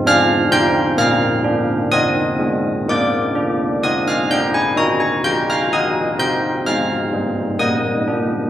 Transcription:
\new Staff \with { instrumentName = "Church bells" } { \time 3/4 \key bes \mixolydian \tempo 4 = 63 << { <f'' f'''>8 <g'' g'''>8 <f'' f'''>4 <ees'' ees'''>4 | <d'' d'''>4 <ees'' ees'''>16 <f'' f'''>16 <g'' g'''>16 aes''16 bes''16 aes''16 <g'' g'''>16 <f'' f'''>16 | <ees'' ees'''>8 <g'' g'''>8 <f'' f'''>4 <ees'' ees'''>4 | } \\ { d'8 c'8 bes8 d'8 c'8 aes8 | bes8 d'8 c'8 d'8 ees'8 f'8 | ees'8 c'8 aes8 g8 bes8 d'8 | } >> }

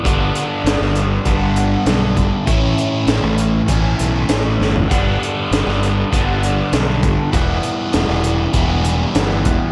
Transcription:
<<
  \new Staff \with { instrumentName = "Overdriven electric guitar" } { \clef bass \time 4/4 \key g \lydian \tempo 4 = 99 <g, d g b d'>2 <g, d g b d'>2 | <a, e a cis' e'>2 <a, e a cis' e'>2 | <g, d g b d'>2 <g, d g b d'>2 | <e g b e'>2 <e g b e'>2 | }
  \new Staff \with { instrumentName = "Fingered electric bass" } { \clef bass \time 4/4 \key g \lydian g,,8 r8 g,,16 g,,8. g,,4 b,,8 g,,16 r16 | a,,8 r8 a,,16 a,,8. a,,8 b,,8 a,,8 g,,8 | g,,8 r8 g,,16 g,,8. g,,4 b,,8 g,,16 r16 | e,,8 r8 e,,16 e,,8. e,,4 g,,8 e,,16 r16 | }
  \new DrumStaff \with { instrumentName = "Drums" } \drummode { \time 4/4 <hh bd>8 hh8 <hh sn>16 sn16 hh8 <hh bd>8 hh8 <hh sn>8 <hh bd>8 | <hh bd>8 hh8 <hh sn>8 hh8 <hh bd>8 hh8 <hh sn>8 sn16 tomfh16 | <hh bd>8 hh8 <hh sn>16 sn16 hh8 <hh bd>8 hh8 <hh sn>8 <hh bd>8 | <hh bd>8 hh8 <hh sn>16 sn16 hh8 <hh bd>8 hh8 <hh sn>8 <hh bd>8 | }
>>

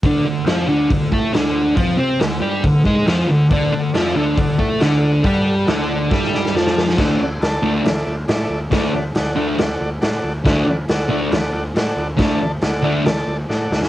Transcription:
<<
  \new Staff \with { instrumentName = "Transistor combo organ" } { \time 4/4 \key c \lydian \tempo 4 = 138 r1 | r1 | <a' d'' fis''>8 r8 <a' d'' e''>8 r8 <a' d'' fis''>8 r8 <a' d'' fis''>8 r8 | <a' d'' fis''>8 r8 <a' d'' fis''>8 r8 <a' d'' e''>8 r8 <a' d'' a''>8 r8 |
<a' d'' fis''>8 r8 <a' d'' a''>8 r8 <a' d'' e''>8 r8 <a' d'' e''>8 r8 | <a' d'' fis''>8 r8 <a' d'' fis''>8 r8 <a' d'' fis''>8 r8 <a' d'' fis''>8 r8 | <a' d'' fis''>8 r8 <a' d'' fis''>8 r8 <a' d'' fis''>8 r8 <a' d'' fis''>8 r8 | <a' d'' a''>8 r8 <a' d'' fis''>8 r8 <a' d'' a''>8 r8 <a' d'' fis''>8 r8 | }
  \new Staff \with { instrumentName = "Distorted electric guitar" } { \time 4/4 \key c \lydian <d d'>8 d8 <f f'>8 <d d'>8 d8 <a a'>8 <d d'>4 | <f f'>8 <c' c''>8 d8 <g g'>8 d8 <gis gis'>8 <f f'>8 d8 | <d d'>8 d8 <f f'>8 <d d'>8 d8 <a a'>8 <d d'>4 | <g g'>4 <d d'>4 <g g'>4 <f f'>4 |
<d a d'>8 r4 <d a d'>8 r2 | <d a d'>8 r4 <d a d'>8 r2 | <d a d'>8 r4 <d a d'>8 r2 | <d a d'>8 r4 <d a d'>8 r2 | }
  \new Staff \with { instrumentName = "Picked electric bass" } { \clef bass \time 4/4 \key c \lydian d,8 d,8 f,8 d,8 d,8 a,8 d,4 | f,8 c8 d,8 g,8 d,8 gis,8 f,8 d,8 | d,8 d,8 f,8 d,8 r8 a,8 d,4 | g,4 d,4 g,4 f,4 |
d,8 d,8 d,8 d,8 d,8 d,8 a,8 d,8 | d,8 d,8 d,8 d,8 d,8 d,8 a,8 d,8 | d,8 d,8 d,8 d,8 d,8 d,8 a,8 d,8 | d,8 d,8 d,8 d,8 d,8 d,8 a,8 d,8 | }
  \new DrumStaff \with { instrumentName = "Drums" } \drummode { \time 4/4 <hho bd>4 <hho sn>4 <hho bd>8 bd8 <hho sn>4 | <hho bd>4 <hho sn>4 <hho bd>8 bd8 <hho sn>4 | <hho bd>4 <hho sn>4 <hho bd>8 bd8 <hho sn>4 | <hho bd>4 <hho sn>4 <bd sn>16 sn16 sn16 sn16 sn16 sn16 sn16 sn16 |
<cymc bd sn>4 <hho sn>4 <hho sn>4 <hho sn>4 | <hho bd sn>4 <hho sn>4 <hho sn>4 <hho sn>4 | <hho bd sn>4 <hho sn>4 <hho sn>4 <hho sn>4 | <hho bd sn>4 <hho sn>4 <hho sn>4 sn8 sn16 sn16 | }
>>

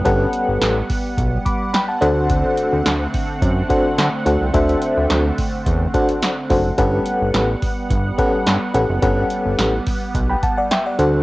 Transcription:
<<
  \new Staff \with { instrumentName = "FM electric piano" } { \time 4/4 \key g \lydian \tempo 4 = 107 << { r2 r8 <b'' d'''>8 <g'' b''>16 <fis'' a''>8 r16 | r1 | r1 | r1 |
r2 r16 <g'' b''>16 <fis'' a''>16 <d'' fis''>16 <e'' g''>16 <d'' fis''>8 r16 | } \\ { <cis' g' a' b' fis''>4~ <cis' g' a' b' fis''>16 r2 r16 <d' fis' a' c'' fis''>8~ | <d' fis' a' c'' fis''>4 r4. <d' fis' a' c'' fis''>8 r8 <d' fis' a' c'' fis''>8 | <d' fis' a' c'' e''>4~ <d' fis' a' c'' e''>16 r4 r16 <d' fis' a' c'' fis''>8 r8 <d' fis' a' c'' fis''>8 | <cis' g' a' b' fis''>4~ <cis' g' a' b' fis''>16 r4 r16 <cis' g' a' b' fis''>8 r8 <cis' g' a' b' fis''>8 |
<cis' g' a' b' fis''>4~ <cis' g' a' b' fis''>16 r2 r16 <d' fis' a' c'' fis''>8 | } >> }
  \new Staff \with { instrumentName = "Analog synth pad" } { \time 4/4 \key g \lydian << { fis''1~ | fis''1~ | fis''1 | fis''1~ |
fis''2.~ fis''8 fis'8 | } \\ { <g b>2.~ <g b>8 <d a c'>8~ | <d a c'>1~ | <d a c'>1 | <g b>1~ |
<g b>2.~ <g b>8 <d a c'>8 | } >> }
  \new Staff \with { instrumentName = "Analog synth bass" } { \clef bass \time 4/4 \key g \lydian g,,8 r16 g,,16 a,,8 r8 b,,8 r4 d,8~ | d,8 r16 d,16 d,8 r8 fis,8 r8 d16 r16 d,16 c,16 | d,8 r16 d,16 d,8 r8 e,8 r4 fis,,8 | g,,8 r16 g,,16 a,,8 r8 g,,8 r8 g,16 r16 a,,16 fis,,16 |
g,,8 r16 g,,16 a,,8 r8 b,,8 r4 d,8 | }
  \new DrumStaff \with { instrumentName = "Drums" } \drummode { \time 4/4 <hh bd>8 hh8 <hc hh sn>8 <hho bd>8 <hh bd>8 <hh bd>8 <hc hh sn>8 hh8 | <hh bd>8 hh8 <hc hh sn>8 <hho bd>8 <hh bd>8 <hh bd>8 <hc hh sn>8 hh8 | <hh bd>16 hh16 hh8 <hc hh sn>8 <hho bd>8 <hh bd>8 <hh bd>16 hh16 <hc hh sn>8 <hho bd>8 | <hh bd>8 hh8 <hc hh sn>8 <hho bd>8 <hh bd>8 <hh bd>8 <hc hh sn>8 hh8 |
<hh bd>8 hh8 <hc hh sn>8 <hho bd>8 <hh bd>8 <hh bd>8 <hc hh sn>8 hh8 | }
>>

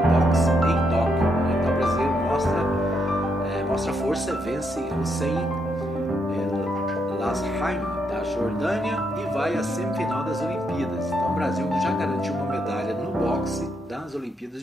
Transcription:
\new Staff \with { instrumentName = "Grand piano" } { \time 2/4 \key c \major \tempo 4 = 101 << { r4 e'''8 r8 | r4 d'''8 r8 | r4 d'''8 r8 | r4 e'''8 r8 |
r4 c'''8 r8 | r4 b''8 r8 | r4 d'''8 r8 | r4 e'''8 r8 |
r4 e'''8 r8 | r8. a''16 r8. a''16 | r4 e'''8 r8 | <c, g, e g c' e'>8 r4. | } \\ { <e,, e,>16 c'16 e''16 c''8 g''16 e''16 g'16 | <f,, f,>16 c'16 d''16 c''8 a''16 d''16 a'16 | <g,, g,>16 b16 d''16 b'8 g''16 d''16 g'16 | c,16 c'16 e''16 g''8 c''16 e''16 g'16 |
e,16 c'16 c''16 g''8 c''16 g'16 c'16 | g,16 d'16 b'16 g''8 d''16 b'16 g'16 | b,,16 d'16 d''16 g''8 d''16 g'16 d'16 | gis,16 d'16 e''16 b''8 d''16 e''16 b'16 |
a,16 c'16 e''16 a''8 c''16 e''16 a'16 | f,16 c'16 d''8 fis,16 c'16 dis''8 | g,16 b16 e''16 f''8 b'16 e''16 f'16 | r2 | } >> }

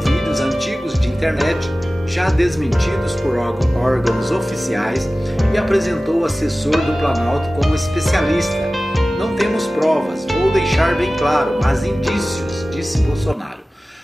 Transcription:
<<
  \new Staff \with { instrumentName = "Clean electric guitar" } { \time 6/8 \key a \phrygian \tempo 4. = 45 d''2~ d''8 r8 | r2. | r4. f''4 ees''8 | d''8. c''16 bes'4 r8 a'8 |
b'4. r4. | }
  \new Staff \with { instrumentName = "Tine electric piano" } { \time 6/8 \key a \phrygian <a g' b' c'' d''>4. <f ees' g' aes' bes'>4. | <g f' a' bes' c''>4. <g f' a' bes' c''>4. | <a g' b' c'' d''>4. <f ees' aes' bes' g''>4. | <g f' bes' c'' a''>4. <g bes f' c'' a''>4. |
<a c' g' b' d''>4. <f ees' g' aes' bes'>4. | }
  \new Staff \with { instrumentName = "Clean electric guitar" } { \time 6/8 \key a \phrygian a,8 c'8 g8 f8 bes8 ees'8 | g8 f'8 c'8 f'8 c'8 f'8 | a8 g'8 d'8 f8 ees'8 aes'8 | g8 f'8 c'8 f'8 c'8 f'8 |
a,8 c'8 g8 f8 bes8 ees'8 | }
  \new Staff \with { instrumentName = "Fingered electric bass" } { \clef bass \time 6/8 \key a \phrygian a,,4 g,,8 f,,4 f,,8 | g,,4 bes,,4. g,,8 | a,,4 g,,8 f,,4 f,,8 | g,,4 bes,,4. g,,8 |
a,,4 g,,8 f,,4 aes,,8 | }
  \new DrumStaff \with { instrumentName = "Drums" } \drummode { \time 6/8 <hh bd>8 hh8 <hh bd>8 <hh ss>8 hh8 <hh bd>8 | <hh bd>8 hh8 <hh bd>8 <hh ss>8 hh8 hh8 | <hh bd>8 hh8 hh8 <hh ss>8 hh8 <hh bd>8 | <hh bd>8 hh8 <hh bd>8 <hh ss>8 hh8 hh8 |
<hh bd>8 hh8 <hh bd>8 <hh ss>8 hh8 <hh bd>8 | }
>>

